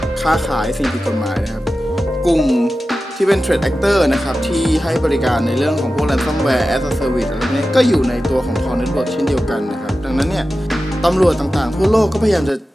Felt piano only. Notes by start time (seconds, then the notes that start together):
3.32 C3
3.52 D#3
3.73 C3
3.93 G3
4.13 C3
4.35 A#3
4.55 C3
4.75 C4
4.96 C3
5.16 D#3
5.37 C3
5.58 G3
5.78 C3
5.99 A#3
6.19 C3
6.40 C4
6.60 F2
6.81 C3
7.01 F2
7.22 F3
7.42 F2
7.63 G#3
7.83 F2
8.04 C4
8.24 F2
8.45 C3
8.66 F2
8.86 F3
9.06 F2
9.27 G#3
9.48 F2
9.68 C4
9.89 D#3
10.10 F3
10.30 D#3
10.51 G#3
10.71 D#3
10.91 C4
11.12 D#3
11.33 D#4
11.53 D#3
11.73 F3
11.94 D#3
12.15 G#3
12.35 D#3